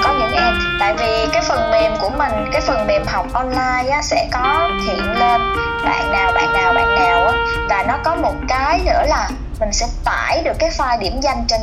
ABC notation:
X:1
M:4/4
L:1/16
Q:"Swing 16ths" 1/4=104
K:Cm
V:1 name="Tenor saxophone"
G2 F4 E4 E4 C2- | C8- C2 z4 G2- | G2 F G3 B8- B2- | B12 z4 |
z16 |]
V:2 name="Clean electric guitar" clef=bass
E,2 G,2 F,2 E,2 D,2 F,2 E,2 C,2 | D,2 D,2 E,2 C,2 D,2 C,2 D,2 F,2 | G,2 G,2 F,2 E,2 D,2 z2 E,2 C,2 | D,2 z2 E,2 C,2 D,2 C,2 D,2 F,2 |
C,2 z12 z2 |]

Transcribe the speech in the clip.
có những em tại vì cái phần mềm của mình cái phần mềm học online á, sẽ có hiện lên. Bạn nào bạn nào bạn nào á. Và nó có một cái nữa là mình sẽ tải được cái file điểm danh trên